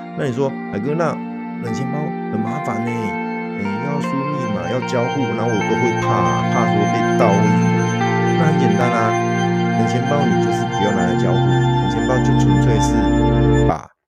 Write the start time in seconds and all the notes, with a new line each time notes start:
Already playing: F3 A#3 D4 F4
0.49 G4
0.89 A4
1.67 G4
2.47 F4
2.87 A4
3.65 A#4
4.04 A#3 F4 C5 G5
4.08 A#2
4.39 F3
4.82 A#4
5.61 A4
6.02 C5
6.43 F4
7.21 A4
8.01 G4
8.81 F4
10.36 A#1 C3 A#3 F4 A5
10.93 A#3
11.24 D4
11.71 A4